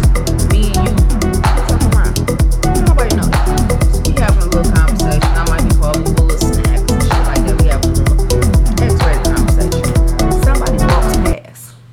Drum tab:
HH |--x---x---x---x-|--x---x---x---x-|--x---x---x---x-|--x---x---x---x-|
SH |xxxxxxxxxxxxxxxx|xxxxxxxxxxxxxxxx|xxxxxxxxxxxxxxxx|xxxxxxxxxxxxxxxx|
CP |------------x---|------------x---|------------x---|------------x---|
SD |-r--r--r--r--r--|r--r--r--r--r--r|r--r--r--r--r--r|--r--r--r--r--r-|
T2 |-------o-o-----o|-------o--o---o-|-------o-o-----o|----------o---o-|
BD |o---o---o---o---|o---o---o---o---|o---o---o---o---|o---o---o---o---|

HH |--x---x---x---x-|--x---x---x---x-|
SH |xxxxxxxxxxxxxxxx|xxxxxxxxxxxxxxxx|
CP |------------x---|------------x---|
SD |-r--r--r--r--r--|r--r--r--r--r--r|
T2 |-------o-o-----o|----------o---o-|
BD |o---o---o---o---|o---o---o---o---|